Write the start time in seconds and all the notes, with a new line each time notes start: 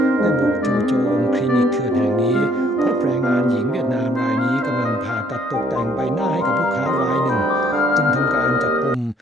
Already playing: A#4
0.00 C4
0.19 F2 G#3
0.41 D4
0.62 G#3 G#4 D5
0.84 C4
1.05 G2 D4 G4
1.27 C4
1.48 B3 D5
1.70 G4
1.91 G#2 C4 F4
2.12 F4
2.34 G#3 F5
2.56 C4
2.78 G2 D4 D#5
3.01 C4
3.22 G2 B3 G4 F5
3.45 B3
3.68 C3 C4 D#4
4.16 C5
4.39 F5
4.62 G2 C5
4.85 D#5
5.08 F5
5.32 D#5
5.53 C2 G3 D#4 G5
5.76 C6
5.98 D#2 C4 G5
6.19 A#5
6.41 G2 C4 F5 C6
6.63 A#5
6.85 D#2 F3 D#5 C6
6.98 D6
7.07 C6
7.29 D2 G3 D4 G5 B5
7.50 D6
7.72 D3 G3 D4 F5 F6
7.94 B3
8.15 C2 C4 D#4 D#5
8.37 A#3
8.58 D#2 G4